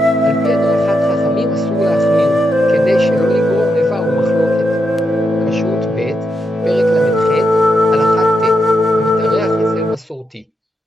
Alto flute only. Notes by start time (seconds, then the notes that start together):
Already playing: E5
0.45 D5
1.76 D5
2.52 C5
3.18 B4
3.99 B4
4.10 C5
6.61 B4
7.13 A4